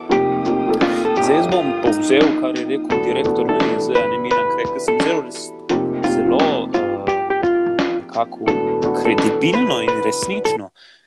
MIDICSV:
0, 0, Header, 1, 6, 480
1, 0, Start_track
1, 0, Tempo, 697674
1, 76, Time_signature, 4, 2, 24, 8
1, 7276, End_track
2, 0, Start_track
2, 0, Title_t, "String section"
2, 0, Program_c, 0, 48
2, 69, Note_on_c, 0, 79, 74
2, 70, Note_on_c, 0, 58, 79
2, 70, Note_on_c, 0, 77, 68
2, 70, Note_on_c, 0, 87, 90
2, 1973, Note_off_c, 0, 79, 0
2, 1974, Note_off_c, 0, 58, 0
2, 1974, Note_off_c, 0, 77, 0
2, 1974, Note_off_c, 0, 87, 0
2, 7276, End_track
3, 0, Start_track
3, 0, Title_t, "Hollow-body jazz guitar"
3, 0, Program_c, 1, 26
3, 83, Note_on_c, 1, 67, 112
3, 532, Note_off_c, 1, 67, 0
3, 567, Note_on_c, 1, 65, 89
3, 700, Note_off_c, 1, 65, 0
3, 722, Note_on_c, 1, 69, 69
3, 794, Note_off_c, 1, 69, 0
3, 807, Note_on_c, 1, 67, 77
3, 1043, Note_off_c, 1, 67, 0
3, 1043, Note_on_c, 1, 65, 74
3, 1256, Note_off_c, 1, 65, 0
3, 1288, Note_on_c, 1, 63, 66
3, 1974, Note_off_c, 1, 63, 0
3, 2009, Note_on_c, 1, 69, 101
3, 2372, Note_off_c, 1, 69, 0
3, 2401, Note_on_c, 1, 69, 59
3, 2703, Note_off_c, 1, 69, 0
3, 2720, Note_on_c, 1, 71, 82
3, 2934, Note_off_c, 1, 71, 0
3, 2967, Note_on_c, 1, 71, 84
3, 3331, Note_off_c, 1, 71, 0
3, 3357, Note_on_c, 1, 69, 67
3, 3569, Note_off_c, 1, 69, 0
3, 4156, Note_on_c, 1, 65, 67
3, 4372, Note_off_c, 1, 65, 0
3, 4639, Note_on_c, 1, 65, 70
3, 4775, Note_off_c, 1, 65, 0
3, 4870, Note_on_c, 1, 67, 77
3, 5010, Note_off_c, 1, 67, 0
3, 5024, Note_on_c, 1, 67, 72
3, 5105, Note_off_c, 1, 67, 0
3, 5114, Note_on_c, 1, 65, 73
3, 5484, Note_off_c, 1, 65, 0
3, 5832, Note_on_c, 1, 69, 98
3, 6203, Note_off_c, 1, 69, 0
3, 6228, Note_on_c, 1, 69, 62
3, 6561, Note_off_c, 1, 69, 0
3, 6561, Note_on_c, 1, 71, 84
3, 6774, Note_off_c, 1, 71, 0
3, 6796, Note_on_c, 1, 71, 82
3, 7165, Note_off_c, 1, 71, 0
3, 7191, Note_on_c, 1, 69, 66
3, 7276, Note_off_c, 1, 69, 0
3, 7276, End_track
4, 0, Start_track
4, 0, Title_t, "Felt piano"
4, 0, Program_c, 2, 0
4, 0, Control_c, 2, 64, 127
4, 63, Note_on_c, 2, 53, 80
4, 65, Note_on_c, 2, 58, 78
4, 71, Note_on_c, 2, 60, 74
4, 76, Note_on_c, 2, 63, 83
4, 80, Note_on_c, 2, 67, 95
4, 84, Control_c, 2, 64, 0
4, 195, Control_c, 2, 64, 127
4, 281, Note_off_c, 2, 53, 0
4, 282, Note_off_c, 2, 58, 0
4, 285, Note_off_c, 2, 60, 0
4, 287, Note_off_c, 2, 63, 0
4, 289, Note_off_c, 2, 67, 0
4, 314, Note_on_c, 2, 53, 74
4, 319, Note_on_c, 2, 58, 68
4, 325, Note_on_c, 2, 60, 62
4, 330, Note_on_c, 2, 63, 69
4, 334, Note_on_c, 2, 67, 69
4, 443, Note_off_c, 2, 53, 0
4, 445, Note_off_c, 2, 58, 0
4, 448, Note_off_c, 2, 60, 0
4, 451, Note_off_c, 2, 63, 0
4, 452, Note_off_c, 2, 67, 0
4, 459, Note_on_c, 2, 53, 71
4, 465, Note_on_c, 2, 58, 61
4, 470, Note_on_c, 2, 60, 65
4, 473, Note_on_c, 2, 63, 61
4, 477, Note_on_c, 2, 69, 80
4, 1243, Note_off_c, 2, 53, 0
4, 1246, Note_off_c, 2, 58, 0
4, 1249, Note_off_c, 2, 60, 0
4, 1250, Note_off_c, 2, 63, 0
4, 1252, Note_off_c, 2, 69, 0
4, 1990, Note_on_c, 2, 52, 62
4, 1993, Note_on_c, 2, 57, 60
4, 2001, Note_on_c, 2, 59, 56
4, 2004, Control_c, 2, 64, 0
4, 2005, Note_on_c, 2, 62, 57
4, 2012, Note_on_c, 2, 66, 74
4, 2115, Control_c, 2, 64, 127
4, 2204, Note_off_c, 2, 52, 0
4, 2206, Note_off_c, 2, 57, 0
4, 2210, Note_off_c, 2, 59, 0
4, 2211, Note_off_c, 2, 62, 0
4, 2215, Note_off_c, 2, 66, 0
4, 2225, Note_on_c, 2, 52, 71
4, 2232, Note_on_c, 2, 57, 68
4, 2235, Note_on_c, 2, 59, 65
4, 2241, Note_on_c, 2, 62, 63
4, 2246, Note_on_c, 2, 66, 74
4, 2358, Note_off_c, 2, 52, 0
4, 2361, Note_off_c, 2, 57, 0
4, 2363, Note_off_c, 2, 59, 0
4, 2366, Note_off_c, 2, 62, 0
4, 2368, Note_off_c, 2, 66, 0
4, 2387, Note_on_c, 2, 52, 69
4, 2392, Note_on_c, 2, 55, 45
4, 2396, Note_on_c, 2, 59, 57
4, 2403, Note_on_c, 2, 62, 64
4, 2406, Note_on_c, 2, 64, 78
4, 2423, Note_off_c, 2, 55, 0
4, 2439, Note_on_c, 2, 57, 66
4, 3167, Note_off_c, 2, 52, 0
4, 3172, Note_off_c, 2, 59, 0
4, 3175, Note_off_c, 2, 62, 0
4, 3177, Note_off_c, 2, 64, 0
4, 3193, Note_off_c, 2, 57, 0
4, 3916, Note_on_c, 2, 53, 85
4, 3920, Note_on_c, 2, 58, 69
4, 3926, Control_c, 2, 64, 0
4, 3927, Note_on_c, 2, 60, 77
4, 3931, Note_on_c, 2, 63, 66
4, 3938, Note_on_c, 2, 67, 94
4, 4064, Control_c, 2, 64, 127
4, 4127, Note_off_c, 2, 53, 0
4, 4129, Note_off_c, 2, 58, 0
4, 4132, Note_off_c, 2, 60, 0
4, 4135, Note_off_c, 2, 63, 0
4, 4138, Note_off_c, 2, 67, 0
4, 4152, Note_on_c, 2, 53, 69
4, 4157, Note_on_c, 2, 58, 63
4, 4165, Note_on_c, 2, 60, 65
4, 4169, Note_on_c, 2, 63, 60
4, 4174, Note_on_c, 2, 67, 80
4, 4281, Note_off_c, 2, 53, 0
4, 4284, Note_off_c, 2, 58, 0
4, 4288, Note_off_c, 2, 60, 0
4, 4290, Note_off_c, 2, 63, 0
4, 4293, Note_off_c, 2, 67, 0
4, 4303, Note_on_c, 2, 53, 63
4, 4309, Note_on_c, 2, 58, 65
4, 4314, Note_on_c, 2, 60, 58
4, 4321, Note_on_c, 2, 63, 65
4, 4327, Note_on_c, 2, 67, 78
4, 5085, Note_off_c, 2, 53, 0
4, 5088, Note_off_c, 2, 58, 0
4, 5091, Note_off_c, 2, 60, 0
4, 5094, Note_off_c, 2, 63, 0
4, 5097, Note_off_c, 2, 67, 0
4, 5822, Note_on_c, 2, 52, 65
4, 5829, Note_on_c, 2, 57, 62
4, 5834, Note_on_c, 2, 59, 61
4, 5841, Note_on_c, 2, 62, 65
4, 5844, Note_on_c, 2, 66, 72
4, 5846, Control_c, 2, 64, 0
4, 5945, Control_c, 2, 64, 127
4, 6040, Note_off_c, 2, 52, 0
4, 6043, Note_off_c, 2, 57, 0
4, 6046, Note_off_c, 2, 59, 0
4, 6049, Note_off_c, 2, 62, 0
4, 6051, Note_off_c, 2, 66, 0
4, 6067, Note_on_c, 2, 52, 73
4, 6072, Note_on_c, 2, 57, 60
4, 6080, Note_on_c, 2, 59, 63
4, 6083, Note_on_c, 2, 62, 70
4, 6088, Note_on_c, 2, 66, 84
4, 6199, Note_off_c, 2, 52, 0
4, 6201, Note_off_c, 2, 57, 0
4, 6205, Note_off_c, 2, 59, 0
4, 6207, Note_off_c, 2, 62, 0
4, 6209, Note_off_c, 2, 66, 0
4, 6218, Note_on_c, 2, 52, 69
4, 6221, Note_on_c, 2, 57, 61
4, 6229, Note_on_c, 2, 59, 68
4, 6232, Note_on_c, 2, 62, 67
4, 6237, Note_on_c, 2, 69, 71
4, 7002, Note_off_c, 2, 52, 0
4, 7004, Note_off_c, 2, 57, 0
4, 7008, Note_off_c, 2, 59, 0
4, 7010, Note_off_c, 2, 62, 0
4, 7012, Note_off_c, 2, 69, 0
4, 7276, End_track
5, 0, Start_track
5, 0, Title_t, "Upright bass"
5, 0, Program_c, 3, 32
5, 82, Note_on_c, 3, 29, 106
5, 771, Note_off_c, 3, 29, 0
5, 802, Note_on_c, 3, 31, 101
5, 1404, Note_off_c, 3, 31, 0
5, 1437, Note_on_c, 3, 33, 90
5, 1507, Note_off_c, 3, 33, 0
5, 2001, Note_on_c, 3, 28, 97
5, 2691, Note_off_c, 3, 28, 0
5, 2727, Note_on_c, 3, 30, 83
5, 3326, Note_off_c, 3, 30, 0
5, 3359, Note_on_c, 3, 33, 80
5, 3428, Note_off_c, 3, 33, 0
5, 3928, Note_on_c, 3, 29, 99
5, 4614, Note_off_c, 3, 29, 0
5, 4648, Note_on_c, 3, 31, 92
5, 5247, Note_off_c, 3, 31, 0
5, 5272, Note_on_c, 3, 33, 85
5, 5343, Note_off_c, 3, 33, 0
5, 5838, Note_on_c, 3, 28, 93
5, 6529, Note_off_c, 3, 28, 0
5, 6564, Note_on_c, 3, 30, 83
5, 7165, Note_off_c, 3, 30, 0
5, 7198, Note_on_c, 3, 33, 83
5, 7267, Note_off_c, 3, 33, 0
5, 7276, End_track
6, 0, Start_track
6, 0, Title_t, "Drums"
6, 77, Note_on_c, 9, 42, 69
6, 146, Note_off_c, 9, 42, 0
6, 310, Note_on_c, 9, 82, 51
6, 379, Note_off_c, 9, 82, 0
6, 557, Note_on_c, 9, 42, 55
6, 559, Note_on_c, 9, 38, 103
6, 625, Note_off_c, 9, 42, 0
6, 627, Note_off_c, 9, 38, 0
6, 796, Note_on_c, 9, 82, 47
6, 865, Note_off_c, 9, 82, 0
6, 1028, Note_on_c, 9, 36, 77
6, 1044, Note_on_c, 9, 42, 71
6, 1096, Note_off_c, 9, 36, 0
6, 1113, Note_off_c, 9, 42, 0
6, 1277, Note_on_c, 9, 36, 84
6, 1279, Note_on_c, 9, 82, 45
6, 1345, Note_off_c, 9, 36, 0
6, 1348, Note_off_c, 9, 82, 0
6, 1520, Note_on_c, 9, 38, 106
6, 1522, Note_on_c, 9, 42, 59
6, 1588, Note_off_c, 9, 38, 0
6, 1591, Note_off_c, 9, 42, 0
6, 1761, Note_on_c, 9, 42, 46
6, 1761, Note_on_c, 9, 82, 44
6, 1830, Note_off_c, 9, 42, 0
6, 1830, Note_off_c, 9, 82, 0
6, 1996, Note_on_c, 9, 36, 100
6, 1999, Note_on_c, 9, 42, 70
6, 2065, Note_off_c, 9, 36, 0
6, 2067, Note_off_c, 9, 42, 0
6, 2231, Note_on_c, 9, 82, 45
6, 2243, Note_on_c, 9, 36, 89
6, 2300, Note_off_c, 9, 82, 0
6, 2311, Note_off_c, 9, 36, 0
6, 2478, Note_on_c, 9, 42, 53
6, 2480, Note_on_c, 9, 38, 101
6, 2547, Note_off_c, 9, 42, 0
6, 2549, Note_off_c, 9, 38, 0
6, 2718, Note_on_c, 9, 82, 42
6, 2786, Note_off_c, 9, 82, 0
6, 2963, Note_on_c, 9, 42, 66
6, 3032, Note_off_c, 9, 42, 0
6, 3198, Note_on_c, 9, 36, 83
6, 3202, Note_on_c, 9, 82, 41
6, 3266, Note_off_c, 9, 36, 0
6, 3271, Note_off_c, 9, 82, 0
6, 3439, Note_on_c, 9, 38, 102
6, 3442, Note_on_c, 9, 42, 52
6, 3508, Note_off_c, 9, 38, 0
6, 3511, Note_off_c, 9, 42, 0
6, 3679, Note_on_c, 9, 82, 47
6, 3748, Note_off_c, 9, 82, 0
6, 3917, Note_on_c, 9, 42, 68
6, 3986, Note_off_c, 9, 42, 0
6, 4151, Note_on_c, 9, 82, 47
6, 4220, Note_off_c, 9, 82, 0
6, 4399, Note_on_c, 9, 42, 54
6, 4401, Note_on_c, 9, 38, 100
6, 4467, Note_off_c, 9, 42, 0
6, 4469, Note_off_c, 9, 38, 0
6, 4634, Note_on_c, 9, 82, 44
6, 4703, Note_off_c, 9, 82, 0
6, 4865, Note_on_c, 9, 36, 82
6, 4879, Note_on_c, 9, 42, 70
6, 4934, Note_off_c, 9, 36, 0
6, 4948, Note_off_c, 9, 42, 0
6, 5114, Note_on_c, 9, 36, 85
6, 5117, Note_on_c, 9, 82, 43
6, 5183, Note_off_c, 9, 36, 0
6, 5185, Note_off_c, 9, 82, 0
6, 5357, Note_on_c, 9, 38, 100
6, 5360, Note_on_c, 9, 42, 54
6, 5426, Note_off_c, 9, 38, 0
6, 5428, Note_off_c, 9, 42, 0
6, 5596, Note_on_c, 9, 82, 41
6, 5665, Note_off_c, 9, 82, 0
6, 5833, Note_on_c, 9, 36, 104
6, 5837, Note_on_c, 9, 42, 65
6, 5902, Note_off_c, 9, 36, 0
6, 5906, Note_off_c, 9, 42, 0
6, 6068, Note_on_c, 9, 82, 47
6, 6080, Note_on_c, 9, 36, 91
6, 6137, Note_off_c, 9, 82, 0
6, 6148, Note_off_c, 9, 36, 0
6, 6316, Note_on_c, 9, 42, 57
6, 6318, Note_on_c, 9, 38, 103
6, 6384, Note_off_c, 9, 42, 0
6, 6386, Note_off_c, 9, 38, 0
6, 6553, Note_on_c, 9, 82, 42
6, 6622, Note_off_c, 9, 82, 0
6, 6801, Note_on_c, 9, 42, 71
6, 6870, Note_off_c, 9, 42, 0
6, 7035, Note_on_c, 9, 36, 84
6, 7038, Note_on_c, 9, 82, 44
6, 7104, Note_off_c, 9, 36, 0
6, 7107, Note_off_c, 9, 82, 0
6, 7276, End_track
0, 0, End_of_file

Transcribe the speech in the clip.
Zdaj jaz bom povzel, kar je rekel direktor NJZ, ne Milan Krek, ki se mi zelo, zelo uh, nekako kredibilno in resnično.